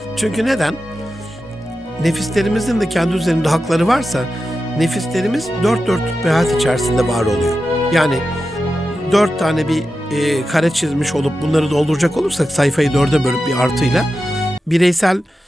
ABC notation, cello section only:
X:1
M:4/4
L:1/8
Q:1/4=133
K:B
V:1 name="Cello section" clef=bass
G,,6 A,,2 | B,,4 A,,4 | B,,8 | A,,2 A,,2 B,,2 B,,2 |
E,,2 E,,2 =F,,2 F,,2 | F,,2 A,,2 G,,4 | F,,6- F,, z | B,,2 B,2 B,,2 G,,2 |]